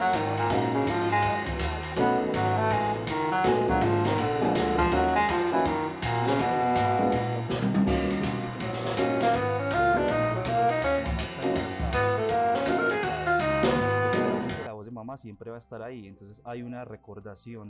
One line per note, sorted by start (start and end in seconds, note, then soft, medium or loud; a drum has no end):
0.00 0.12 F#2 medium
0.00 0.17 F#3 medium
0.13 0.49 G#2 medium
0.13 0.37 D#3 medium
0.13 kick soft
0.13 hi-hat pedal medium
0.13 ride medium
0.37 0.53 A#2 medium
0.37 ride soft
0.49 0.73 G#2 medium
0.49 0.85 A#2 medium
0.49 1.52 F#3 medium
0.49 1.52 A#3 medium
0.49 1.53 C#4 medium
0.49 1.53 D#4 medium
0.49 1.53 F4 medium
0.49 kick soft
0.49 ride medium
0.74 0.91 C#3 medium
0.86 1.22 G#2 medium
0.86 1.11 F3 medium
0.86 kick soft
0.86 hi-hat pedal soft
0.86 ride medium
1.10 1.45 G#3 loud
1.10 ride soft
1.22 1.45 F#2 medium
1.22 kick soft
1.22 ride medium
1.46 muted upright bass stroke soft
1.46 kick medium
1.46 ride medium
1.59 1.96 D#2 medium
1.59 kick soft
1.59 hi-hat pedal medium
1.59 ride medium
1.83 ride soft
1.96 2.19 B1 medium
1.96 2.99 F#3 medium
1.96 3.00 A3 medium
1.96 2.99 B3 medium
1.96 2.21 B3 medium
1.96 3.00 C#4 medium
1.96 3.00 D#4 medium
1.96 kick soft
1.96 ride medium
2.21 2.37 D#3 medium
2.21 muted upright bass stroke soft
2.34 2.70 G#1 medium
2.34 2.59 F#3 medium
2.34 kick soft
2.34 hi-hat pedal medium
2.34 ride medium
2.57 2.74 A3 loud
2.70 3.06 A1 medium
2.70 2.94 G#3 loud
2.70 kick soft
2.70 ride medium
2.95 3.11 B2 soft
3.07 3.43 F#1 medium
3.07 3.31 D#3 medium
3.07 kick soft
3.07 hi-hat pedal medium
3.07 ride medium
3.31 3.49 F#3 loud
3.44 3.80 A#1 medium
3.44 3.66 F#3 medium
3.44 3.68 G#3 loud
3.44 3.66 A3 medium
3.44 3.66 B3 medium
3.44 3.66 D#4 medium
3.44 3.66 F#4 medium
3.44 kick soft
3.44 snare soft
3.44 ride medium
3.67 4.00 F3 medium
3.67 3.85 F#3 medium
3.67 4.00 G#3 medium
3.67 4.00 A#3 medium
3.67 4.00 D4 medium
3.67 4.00 F4 medium
3.67 kick medium
3.81 4.17 G#1 medium
3.81 4.07 F3 medium
3.81 kick soft
3.81 hi-hat pedal soft
3.81 ride medium
4.05 4.22 D#3 medium
4.05 snare soft
4.05 ride soft
4.18 4.54 A#1 medium
4.18 4.42 D3 medium
4.18 kick soft
4.18 ride medium
4.41 4.57 B2 medium
4.41 4.89 F3 medium
4.41 4.89 G#3 medium
4.41 4.89 A#3 medium
4.41 4.89 D4 medium
4.41 4.89 G#4 medium
4.54 4.91 D2 medium
4.54 4.77 D3 medium
4.54 kick soft
4.54 snare soft
4.54 hi-hat pedal medium
4.54 ride medium
4.78 4.95 F3 loud
4.78 kick medium
4.78 ride soft
4.91 5.28 D#2 medium
4.91 5.13 F#3 medium
4.91 5.15 F#3 medium
4.91 5.13 A#3 medium
4.91 5.13 C#4 medium
4.91 5.13 D#4 medium
4.91 5.14 F4 medium
4.91 kick soft
4.91 ride medium
5.15 5.33 G#3 loud
5.28 5.64 F2 medium
5.28 5.52 F3 medium
5.28 kick soft
5.28 hi-hat pedal soft
5.28 ride medium
5.51 5.68 E3 loud
5.51 5.64 F#3 medium
5.51 5.64 A#3 medium
5.51 5.64 C#4 medium
5.51 5.64 D#4 medium
5.51 5.64 F4 medium
5.65 6.01 F#2 medium
5.65 5.88 D#3 medium
5.65 kick soft
5.65 ride medium
5.89 6.05 F#2 soft
6.02 6.38 A#2 loud
6.02 6.28 A#2 medium
6.02 kick soft
6.02 hi-hat pedal medium
6.02 ride medium
6.26 6.42 C#3 loud
6.26 snare soft
6.39 6.75 F2 medium
6.39 7.51 B2 medium
6.39 kick soft
6.39 ride medium
6.75 7.12 G#2 medium
6.75 kick soft
6.75 hi-hat pedal medium
6.75 ride medium
6.99 7.11 G#3 medium
6.99 7.11 A#3 medium
6.99 7.11 B3 medium
6.99 7.12 D4 medium
6.99 7.12 F4 medium
7.12 7.49 A#2 medium
7.12 kick soft
7.12 ride medium
7.49 7.86 B2 medium
7.49 snare soft
7.49 hi-hat pedal medium
7.62 high tom medium
7.74 high tom medium
7.86 8.23 D#2 medium
7.86 8.42 F#3 medium
7.86 8.43 A#3 medium
7.86 8.43 C#4 medium
7.86 8.43 D#4 medium
7.86 8.43 F4 medium
7.86 kick medium
7.86 crash medium
8.10 ride soft
8.23 8.59 B1 loud
8.23 kick soft
8.23 hi-hat pedal medium
8.23 ride medium
8.60 8.96 A#1 medium
8.60 9.00 F#3 medium
8.60 kick soft
8.60 ride medium
8.73 snare soft
8.85 snare soft
8.97 9.33 A#1 medium
8.97 9.34 F#3 medium
8.97 9.35 A#3 medium
8.97 9.35 C#4 medium
8.97 9.22 C#4 loud
8.97 9.35 D#4 medium
8.97 9.35 F4 medium
8.97 kick soft
8.97 hi-hat pedal soft
8.97 ride medium
9.21 9.37 A#3 medium
9.21 snare medium
9.21 ride soft
9.34 9.70 G#1 medium
9.34 9.59 B3 medium
9.34 kick soft
9.34 ride medium
9.59 9.75 C#4 medium
9.71 10.07 C#2 medium
9.71 9.98 F4 medium
9.71 kick soft
9.71 hi-hat pedal medium
9.71 ride medium
9.94 10.06 G#3 medium
9.94 10.07 A#3 medium
9.94 10.07 B3 soft
9.94 10.13 D4 medium
9.94 10.07 D#4 soft
9.94 10.07 F#4 medium
10.08 10.44 A#1 medium
10.08 10.34 D#4 medium
10.08 kick soft
10.08 ride medium
10.35 10.49 F#3 medium
10.45 10.81 B1 medium
10.45 10.72 A#3 medium
10.45 kick soft
10.45 hi-hat pedal soft
10.45 ride medium
10.69 10.83 D#4 loud
10.69 ride soft
10.82 11.18 D#2 medium
10.82 10.98 C#4 medium
10.82 kick soft
10.82 ride medium
11.06 kick medium
11.06 ride soft
11.18 11.55 F2 medium
11.18 hi-hat pedal medium
11.18 ride medium
11.42 11.54 F#3 medium
11.42 11.54 A#3 medium
11.42 11.55 C#4 medium
11.42 11.55 D#4 medium
11.42 11.55 F4 medium
11.42 ride soft
11.55 11.91 F#2 medium
11.55 kick soft
11.55 ride medium
11.80 kick medium
11.92 12.28 G#2 medium
11.92 12.15 B3 medium
11.92 kick soft
11.92 hi-hat pedal medium
11.92 ride medium
12.18 12.32 A3 medium
12.29 12.65 F#2 medium
12.29 12.57 A#3 medium
12.29 kick soft
12.29 ride medium
12.53 12.70 C#4 medium
12.53 snare soft
12.66 13.02 F2 medium
12.66 12.88 F#3 medium
12.66 12.88 A#3 medium
12.66 12.88 C#4 soft
12.66 12.88 D#4 medium
12.66 12.89 F4 medium
12.66 12.81 F4 medium
12.66 kick soft
12.66 hi-hat pedal soft
12.66 ride medium
12.79 12.93 A#4 loud
12.90 13.05 G#4 medium
12.90 ride soft
13.03 13.39 D#2 medium
13.03 13.26 F#4 medium
13.03 kick soft
13.03 ride medium
13.26 13.42 F4 medium
13.39 13.75 C#2 medium
13.39 13.66 D#4 medium
13.39 kick soft
13.39 hi-hat pedal medium
13.39 ride medium
13.63 14.51 B3 medium
13.63 snare medium
13.63 ride medium
13.76 14.12 G#1 medium
14.13 14.49 F1 medium
14.13 14.35 F#3 medium
14.13 14.35 G#3 medium
14.13 14.35 A#3 medium
14.13 14.35 B3 medium
14.13 14.35 D#4 medium
14.13 kick soft
14.13 hi-hat pedal soft
14.13 ride medium
14.49 14.67 F#1 medium
14.49 kick soft
14.49 ride medium